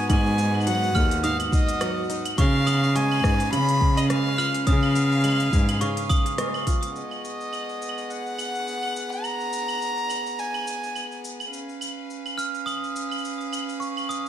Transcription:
Already playing: kora F#3 B3 D#4 G#4, string quartet B3 F#5
0.09 kora G#2, cello G#2, string quartet F#4, violin G#5, kick, open hi-hat, claves, shaker
0.26 shaker
0.38 kora B3, open hi-hat, shaker
0.54 claves
0.60 claves, shaker
0.67 kora F#3, violin F#5, open hi-hat, claves, shaker
0.75 claves
0.83 shaker
0.95 cello D#2, kora G#4, glockenspiel F6, kick, claves, shaker
1.11 open hi-hat, shaker
1.23 kora G#2, violin F5, glockenspiel D#6, open hi-hat, shaker
1.40 open hi-hat, claves, shaker
1.52 violin D#5, kick, shaker
1.69 open hi-hat, shaker
1.81 kora F#3, cross-stick, open hi-hat, claves, shaker
1.98 shaker
2.04 shaker
2.10 kora D#4, open hi-hat, shaker
2.18 shaker
2.25 open hi-hat, claves, shaker
2.38 cello C#3, kora C#3, string quartet C#4 B4 F5, violin F5, glockenspiel C#6, kick, open hi-hat, shaker
2.67 kora B3, glockenspiel D#6, open hi-hat, claves, shaker
2.84 shaker
2.95 kora G#3, violin G#5, glockenspiel C#6, open hi-hat, shaker
3.12 claves, shaker
3.20 claves
3.24 cello G#2, kora G#4, kick, cross-stick, shaker
3.29 claves
3.40 open hi-hat, shaker
3.52 cello C#3, kora C#3, violin B5, open hi-hat, claves, shaker
3.69 open hi-hat, shaker
3.81 kick
3.97 violin D#5, open hi-hat, claves, shaker
4.09 kora G#3, violin F5, cross-stick, open hi-hat, shaker
4.27 shaker
4.38 kora F4, glockenspiel F6, claves, shaker
4.54 open hi-hat, shaker
4.67 kora C#3, cello C#3, violin F5, glockenspiel D#6, kick, open hi-hat, shaker
4.83 claves, shaker
4.95 kora B3, open hi-hat, shaker
5.12 shaker
5.21 kora G#3, open hi-hat, claves, shaker
5.25 claves, shaker
5.30 claves, shaker
5.36 open hi-hat, claves
5.41 shaker
5.52 cello G#2, kora G#4, kick, shaker
5.69 open hi-hat, claves, shaker
5.81 kora C#3, glockenspiel C#6, open hi-hat, shaker
5.97 open hi-hat, shaker
6.00 shaker
6.05 shaker
6.07 shaker
6.09 glockenspiel D#6, kick, open hi-hat, claves, shaker
6.11 shaker
6.26 open hi-hat, shaker
6.38 kora G#3, glockenspiel C#6, cross-stick, open hi-hat, shaker
6.54 claves, shaker
6.67 kora F4, kick, open hi-hat, shaker
6.83 open hi-hat, shaker
6.95 string quartet B3 G#4 F#5, violin D#5, shaker
7.11 claves, shaker
7.25 shaker
7.41 shaker
7.53 claves, shaker
7.69 shaker
7.82 shaker
7.89 claves
7.98 shaker
8.10 violin F#5, shaker
8.26 shaker
8.38 claves, shaker
8.55 shaker
8.68 shaker
8.83 claves, shaker
8.96 shaker
9.12 shaker
9.24 violin A#5, claves, shaker
9.40 shaker
9.53 shaker
9.68 claves, shaker
9.82 shaker
9.98 shaker
10.10 claves, shaker
10.26 shaker
10.39 violin G#5, shaker
10.54 claves, shaker
10.67 shaker
10.84 shaker
10.95 claves, shaker
11.12 shaker
11.24 shaker
11.40 claves, shaker
11.53 string quartet C#4 B4 F5, shaker
11.69 shaker
11.81 claves, shaker
12.10 shaker
12.26 claves, shaker
12.38 glockenspiel F6, shaker
12.55 shaker
12.66 glockenspiel D#6, claves, shaker
12.84 shaker
12.96 shaker
13.11 claves, shaker
13.18 shaker
13.25 shaker
13.33 shaker
13.41 shaker
13.53 claves, shaker
13.69 shaker
13.80 glockenspiel C#6, shaker
13.97 claves, shaker
14.09 glockenspiel D#6, shaker

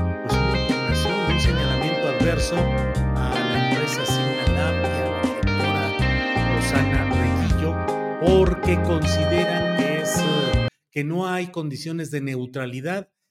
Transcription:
Already playing: tonewheel organ G#3 C4 D#4 G4
0.30 fingered electric bass C2, clean electric guitar D#3 G#3 C4 G#4, snare, closed hi-hat
0.34 overdriven electric guitar A#4
0.51 overdriven electric guitar C5, closed hi-hat
0.69 overdriven electric guitar A#4, snare, closed hi-hat
0.89 fingered electric bass D#2, overdriven electric guitar C5
1.05 clean electric guitar D#3 G#3 C4 G#4, open hi-hat
1.09 overdriven electric guitar A#4
1.27 fingered electric bass D2, overdriven electric guitar C5, closed hi-hat
1.44 fingered electric bass C2, tonewheel organ A#3 D4 D#4 G4, overdriven electric guitar C5, kick, closed hi-hat
1.81 clean electric guitar D#3 A#3 C4 G4, closed hi-hat
2.20 fingered electric bass A#1, snare, closed hi-hat
2.40 kick
2.57 fingered electric bass C2, clean electric guitar D#3 A#3 C4 G4, closed hi-hat
2.78 closed hi-hat
2.95 fingered electric bass C2, closed hi-hat
3.16 closed hi-hat
3.32 clean electric guitar D#3 A#3 C4 G4, overdriven electric guitar F4, closed hi-hat
3.54 fingered electric bass C3, overdriven electric guitar G4
3.71 overdriven electric guitar A#4, snare, closed hi-hat
3.91 overdriven electric guitar C5, closed hi-hat
4.08 fingered electric bass C3, clean electric guitar D#3 A#3 C4 G4, open hi-hat
4.47 fingered electric bass F2, kick, closed hi-hat
4.67 closed hi-hat
4.84 clean electric guitar D#3 A#3 C4 G4, closed hi-hat
5.05 closed hi-hat
5.23 snare, closed hi-hat
5.43 fingered electric bass G2, kick
5.47 overdriven electric guitar A#4
5.60 clean electric guitar D#3 A#3 C4 G4, overdriven electric guitar G4, closed hi-hat
5.81 snare
5.99 fingered electric bass C2, overdriven electric guitar C4, closed hi-hat
6.36 fingered electric bass A#1, clean electric guitar D#3 A#3 C4 G4, snare, closed hi-hat
6.57 closed hi-hat
6.75 fingered electric bass G1, snare, closed hi-hat
6.94 kick
7.11 fingered electric bass F1, clean electric guitar D#3 A#3 C4 G4, open hi-hat
7.32 closed hi-hat
7.50 fingered electric bass F2, tonewheel organ G#3 C4 D#4 G4, kick, closed hi-hat
7.88 clean electric guitar D#3 G#3 C4 G#4, closed hi-hat
8.26 fingered electric bass D#2, snare, closed hi-hat
8.46 kick
8.63 fingered electric bass F2, clean electric guitar D#3 G#3 C4 G#4, closed hi-hat
8.84 closed hi-hat
9.02 fingered electric bass F2, overdriven electric guitar D#5, closed hi-hat
9.22 closed hi-hat
9.38 clean electric guitar D#3 G#3 C4 G#4, closed hi-hat
9.60 fingered electric bass F3
9.78 snare, closed hi-hat
9.98 closed hi-hat
10.14 clean electric guitar D#3 G#3 C4 G#4, fingered electric bass F3, open hi-hat
10.19 overdriven electric guitar C5
10.53 fingered electric bass A#2, kick, closed hi-hat

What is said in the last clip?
pues una impugnación, un señalamiento adverso a la empresa Signalab y a la directora Rosana Reguillo porque consideran que es que no hay condiciones de neutralidad